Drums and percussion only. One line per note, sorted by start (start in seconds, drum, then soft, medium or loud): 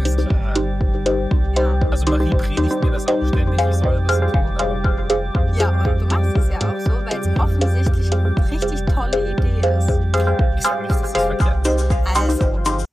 0.05 closed hi-hat medium
0.30 kick loud
0.56 closed hi-hat medium
0.81 kick loud
1.06 closed hi-hat medium
1.31 kick loud
1.56 closed hi-hat medium
1.82 kick loud
2.07 closed hi-hat medium
2.32 kick loud
2.57 closed hi-hat medium
2.83 kick loud
3.08 closed hi-hat medium
3.33 kick loud
3.58 closed hi-hat medium
3.83 kick loud
4.09 closed hi-hat medium
4.34 kick loud
4.59 closed hi-hat medium
4.84 kick loud
5.10 closed hi-hat medium
5.35 kick loud
5.60 closed hi-hat medium
5.85 kick loud
6.10 closed hi-hat medium
6.35 kick loud
6.61 closed hi-hat medium
6.86 kick loud
7.11 closed hi-hat medium
7.36 kick loud
7.62 closed hi-hat medium
7.87 kick loud
8.12 closed hi-hat medium
8.37 kick loud
8.62 closed hi-hat medium
8.88 kick loud
9.13 closed hi-hat medium
9.38 kick loud
9.63 closed hi-hat medium
9.88 kick loud
10.14 closed hi-hat medium
10.39 kick loud
10.64 closed hi-hat medium
10.89 kick loud
11.14 closed hi-hat medium
11.40 kick loud
11.40 shaker soft
11.64 closed hi-hat medium
11.64 shaker loud
11.78 shaker medium
11.90 kick loud
11.90 shaker soft
12.15 closed hi-hat medium
12.15 shaker medium
12.29 shaker medium
12.41 kick loud
12.41 shaker soft
12.65 closed hi-hat medium
12.65 shaker medium
12.79 shaker medium